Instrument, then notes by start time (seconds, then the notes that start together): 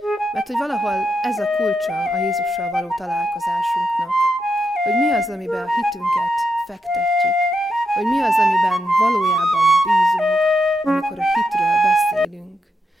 flute
0.01 G#4
0.19 G#5
0.35 G5
0.54 A#5
0.70 G#5
1.38 D#5
1.89 G5
2.06 F5
2.73 G5
2.90 A#5
3.07 G#5
3.40 A#5
4.08 C6
4.41 G#5
4.76 F5
5.46 A#4
5.66 A#5
5.83 G#5
6.01 C6
6.18 A#5
6.85 F5
7.53 G5
7.71 A#5
7.87 G#5
8.04 A#5
8.20 A5
8.54 A#5
8.71 C#6
8.87 C6
9.21 C#6
9.38 D#6
9.54 C#6
9.87 A#5
10.19 D#5
10.86 C#4
11.02 G#5
11.19 G5
11.35 A#5
11.50 G#5
12.15 D#5